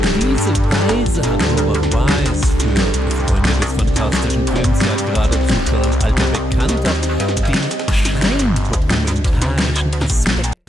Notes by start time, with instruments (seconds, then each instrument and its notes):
Already playing: detuned saw bass G1, ambient pad G3 D4 A4
0.04 snare, closed hi-hat, ride
0.21 detuned saw bass G1, open hi-hat, ride, shaker
0.38 detuned saw bass G2, closed hi-hat, ride
0.47 shaker
0.55 kick, closed hi-hat, ride, shaker
0.64 ride
0.72 snare, closed hi-hat, ride
0.81 shaker
0.89 wobble bass G1, snare, open hi-hat, ride, shaker
1.06 kick, closed hi-hat, ride
1.15 snare, shaker
1.23 snare, closed hi-hat, ride, shaker
1.32 snare
1.40 wobble bass D2, snare, closed hi-hat, ride
1.49 shaker
1.57 snare, open hi-hat, ride, shaker
1.75 closed hi-hat, ride
1.83 snare, shaker
1.92 kick, closed hi-hat, ride, shaker
2.09 snare, closed hi-hat, ride
2.17 kick, shaker
2.26 snare, open hi-hat, ride, shaker
2.34 ride
2.43 detuned saw bass C2, ambient pad C4 G4 D5, kick, closed hi-hat, ride
2.51 shaker
2.60 snare, closed hi-hat, ride, shaker
2.68 snare
2.77 snare, closed hi-hat, ride
2.94 detuned saw bass C2, open hi-hat, ride, shaker
3.11 detuned saw bass C2, closed hi-hat, ride
3.19 shaker
3.28 kick, closed hi-hat, ride, shaker
3.36 ride
3.45 snare, closed hi-hat, ride
3.53 shaker
3.62 wobble bass C2, snare, open hi-hat, ride, shaker
3.79 kick, closed hi-hat, ride
3.88 snare, shaker
3.96 snare, closed hi-hat, ride, shaker
4.05 snare
4.13 wobble bass C2, snare, closed hi-hat, ride
4.30 snare, open hi-hat, ride, shaker
4.47 closed hi-hat, ride
4.56 snare, shaker
4.64 detuned saw bass G2, kick, closed hi-hat, ride, shaker
4.81 snare, closed hi-hat, ride
4.90 shaker
4.98 open hi-hat, ride, shaker
5.07 ride
5.15 detuned saw bass C2, ambient pad D#5, kick, closed hi-hat, ride
5.24 shaker
5.32 snare, closed hi-hat, ride, shaker
5.41 snare
5.49 snare, closed hi-hat, ride
5.66 detuned saw bass C2, open hi-hat, ride, shaker
5.83 detuned saw bass C2, closed hi-hat, ride
5.92 shaker
6.01 kick, closed hi-hat, ride, shaker
6.09 ride
6.18 snare, closed hi-hat, ride
6.26 shaker
6.35 wobble bass C2, snare, open hi-hat, ride, shaker
6.52 kick, closed hi-hat, ride
6.60 snare, ride, shaker
6.69 snare, closed hi-hat, ride, shaker
6.77 ride
6.86 wobble bass D#2, snare, closed hi-hat, ride
6.94 shaker
7.03 snare, open hi-hat, ride, shaker
7.11 snare
7.20 wobble bass G2, snare, closed hi-hat, ride
7.28 snare, shaker
7.37 kick, snare, closed hi-hat, ride, shaker
7.45 snare, ride
7.54 snare, closed hi-hat, ride
7.62 snare, ride, shaker
7.71 snare, open hi-hat, ride, shaker
7.79 snare, ride
7.88 detuned saw bass G1, kick, closed hi-hat, crash, ride
8.05 snare, closed hi-hat, ride, shaker
8.14 snare
8.22 snare, closed hi-hat, ride
8.39 snare, open hi-hat, ride, shaker
8.56 closed hi-hat, ride
8.65 shaker
8.73 wobble bass D2, kick, closed hi-hat, ride, shaker
8.82 ride
8.90 snare, closed hi-hat, ride
9.07 snare, open hi-hat, ride, shaker
9.16 shaker
9.24 kick, closed hi-hat, ride
9.33 snare
9.41 snare, closed hi-hat, ride, shaker
9.50 snare
9.58 snare, closed hi-hat, ride
9.76 open hi-hat, ride, shaker
9.93 closed hi-hat, ride
10.01 snare, shaker
10.10 wobble bass A#1, kick, closed hi-hat, ride, shaker
10.27 snare, closed hi-hat, ride
10.44 open hi-hat, ride, shaker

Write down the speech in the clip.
diese Weise hat Robert Wise für Freunde des fantastischen Films ja geradezu schon ein alter Bekannter den scheindokumentarischen Aspekt